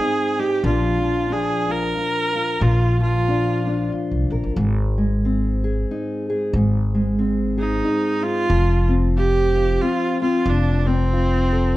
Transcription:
Already playing: G#2 G#3 C4 G#4
0.01 D#4
0.39 D#4 G4
0.63 A#1 A#2 F3 D4 F4
1.02 F3
1.30 D4 G#4
1.69 F4 A#4
1.97 F4
2.35 F4
2.60 A#1 A#2 F4
3.00 F3 F4
3.28 D4
3.67 D4
3.92 F4
4.11 C2
4.30 A#1 A#4
4.44 G#1
4.56 G#1 G#2
4.98 G#3
5.25 C4
5.64 G#4
5.91 D#4
6.30 G#4
6.53 G#1 G#2
6.95 G#3
7.19 C4
7.57 D#4 G#4
7.84 D#4
8.23 D#4 F4
8.49 F1 F3
8.89 C4
9.17 F4 G4
9.56 F4
9.81 C4 F4
10.21 C4 F4
10.46 F1 F3 D4
10.86 C4
11.13 F4
11.52 A4

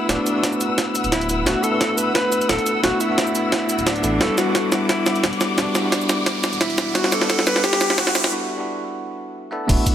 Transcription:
Already playing: A3 B3 D4 E4 F#4 B4 F#5 E6, riser
0.08 D1 A3 B3 D4 E4 F#4, kick, snare, closed hi-hat
0.27 closed hi-hat, cabasa
0.34 A3 B3 D4 E4 F#4
0.43 kick, snare, closed hi-hat
0.53 cabasa
0.61 closed hi-hat, cabasa
0.78 kick, snare, closed hi-hat
0.95 closed hi-hat, cabasa
1.04 D1, closed hi-hat, cabasa
1.12 E4, kick, snare, closed hi-hat
1.21 closed hi-hat
1.29 closed hi-hat, cabasa
1.46 D1 A3 B3 D4 E4 F#4, kick, snare, closed hi-hat
1.63 A4, closed hi-hat, cabasa
1.71 A3 B3 D4 E4 B4
1.81 kick, snare, closed hi-hat
1.97 B4, closed hi-hat, cabasa
2.15 B4, kick, snare, closed hi-hat
2.32 closed hi-hat, cabasa
2.41 closed hi-hat, cabasa
2.49 D1 A4, kick, snare, closed hi-hat
2.59 closed hi-hat
2.66 closed hi-hat, cabasa
2.83 D1 A3 B3 D4 E4 F#4, kick, snare, closed hi-hat
3.01 E4, closed hi-hat, cabasa
3.08 A3 B3 D4 E4 F#4
3.18 kick, snare, closed hi-hat
3.27 cabasa
3.35 closed hi-hat, cabasa
3.52 kick, snare, closed hi-hat
3.69 closed hi-hat, cabasa
3.78 D1, closed hi-hat, cabasa
3.86 D4, kick, snare, closed hi-hat
3.96 closed hi-hat
4.03 A1 A3 B3 D4 E4 A4, closed hi-hat, cabasa
4.20 E1 G3 B3 D4 E4 F#4 A4 D6, kick, snare, closed hi-hat
4.38 F#4, snare, closed hi-hat, cabasa
4.45 G3 B3 D4 E4 A4
4.55 kick, snare, closed hi-hat
4.72 E4, snare, closed hi-hat, cabasa
4.89 E4, kick, snare, closed hi-hat
5.06 snare, closed hi-hat, cabasa
5.16 closed hi-hat, cabasa
5.24 E1, kick, snare, closed hi-hat
5.33 closed hi-hat
5.41 snare, closed hi-hat, cabasa
5.57 E1 G3 B3 D4 E4 F#4, kick, snare, closed hi-hat
5.75 snare, closed hi-hat, cabasa
5.82 G3 B3 D4 E4 F#4
5.92 kick, snare, closed hi-hat
6.02 cabasa
6.09 snare, closed hi-hat, cabasa
6.26 kick, snare, closed hi-hat
6.44 snare, closed hi-hat, cabasa
6.53 E1, closed hi-hat, cabasa
6.61 E4, kick, snare, closed hi-hat
6.70 closed hi-hat
6.78 snare, closed hi-hat, cabasa
6.94 E1 G3 B3 D4 E4 F#4, kick, snare, closed hi-hat
7.04 snare
7.12 A4, snare, closed hi-hat, cabasa
7.19 G3 B3 D4 E4 A4, snare
7.29 kick, snare, closed hi-hat
7.39 snare
7.46 B4, snare, closed hi-hat, cabasa
7.56 snare
7.64 G4, kick, snare, closed hi-hat
7.73 snare
7.81 snare, closed hi-hat, cabasa
7.90 snare, closed hi-hat, cabasa
7.98 E1 F#4, kick, snare, closed hi-hat
8.07 snare, closed hi-hat
8.15 E4, snare, closed hi-hat, cabasa
8.24 snare
8.31 G3 B3 D4 E4 F#4
8.56 G3 B3 D4 E4 F#4
9.51 A3 B3 D4 E4 A4
9.68 D1 A3 B3 D4 E4 F#4 B4 F#5 E6, kick, closed hi-hat, crash
9.86 kick, closed hi-hat, cabasa

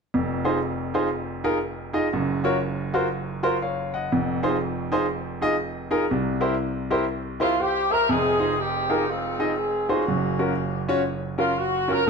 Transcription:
0.14 F1 F2
0.45 D#4 F4 G#4 C5
0.94 D#4 F4 G#4 C5
1.44 D#4 F4 G#4 A#4
1.93 D#4 F4 G#4 D#5
2.13 F#1 F#2
2.44 F4 F#4 A#4 C#5
2.94 F4 F#4 A#4 C5
3.43 F4 F#4 A#4 C5
3.62 C#5 F5
3.94 D#5 F#5
4.12 F1 F2
4.43 D#4 F4 G#4 C5
4.92 D#4 F4 G#4 C5
5.41 D#4 F4 G#4 D#5
5.91 D#4 F4 G#4 A#4
6.10 C2 C3
6.41 E4 G4 A#4 C5
6.90 E4 G4 A#4 C5
7.40 E4 F4 G4 A#4 C5
7.60 G4 C5
7.90 A#4 C5 E5
8.09 F1 F2 C4 D#4 G#4
8.39 D#4 F4 G#4 C5
8.59 C4 D#4 G4
8.89 D#4 F4 G#4 A#4
9.08 G#3 C4 F4
9.39 D#4 F4 G#4 D#5
9.57 G#4
9.89 A#3 C#4 D#4 F4 F#4 G#4 C5
10.08 F#1 F#2
10.39 C#4 F4 F#4 A#4
10.88 C#4 F4 F#4 C#5
11.38 C#4 F4 F#4 A#4
11.58 F#4
11.88 C#4 F4 F#4 A#4

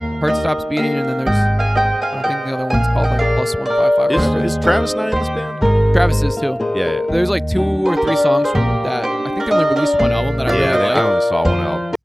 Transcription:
Already playing: D#2 D#3 A#4 F5
0.28 A#3 D#4 G4 A#4 D#5
0.77 A#3 D#4 G4 A#4 F5
1.26 G#1 G#3 D#5 G5
1.59 F5 G#5
1.75 G4 G#4 C5 D#5 G5
2.02 F5 G#5
2.24 G4 G#4 C5 D#5 G5
2.70 A#1 A#3 F5 G#5
3.04 D#5 G5
3.19 G#4 A#4 D5 F5
3.66 G#4 A#4 D5
3.70 A#4 D5
4.13 D#2 D#3 C5
4.19 G#4
4.64 C4 D#4 G#4 C5 D#5
5.12 D#2 D#3 C5
5.16 G4
5.61 G#1 G#3 A#4
5.65 D#4
6.11 G#4 A#4 C5
6.37 F5
6.60 G#4 A#4 C5 D#5
6.86 A#4
7.08 D#2 D#3
7.56 D4 D#4 G4
7.85 G#4 C5
7.96 G4 A#4
8.05 D4 D#4 G4 A#4 D5
8.44 G#4 C5
8.55 A#1 A#3 G4 A#4
9.03 D4 D#4 G4 C5
9.40 A#4 D5
9.51 D4 D#4 G4 A#4 D#5
9.76 A#4 D5
9.99 A#1 A#3 D5 F5
10.47 F4 A#4 D5 F5
10.73 C5 D#5
10.95 F4 A#4 D5
11.45 F2 F3 F4 C5
11.93 F4

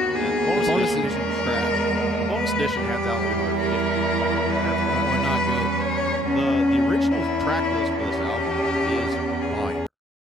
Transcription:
Already playing: D#2 B3 F#4
0.15 A#3 G#4
1.01 E2 G#3 C#4 A#4
1.47 B3
1.90 A#3
2.34 G#3 B4
2.75 E2 G3 B3 G4
3.16 E4
3.59 A#4
4.48 G3 B4
5.37 C#4
5.82 C#5
6.24 E2 B3 C#4
6.68 A#3
7.10 B3 C#4 E4
7.55 C#4
7.99 C#4 G4
8.94 B3
9.42 G#4

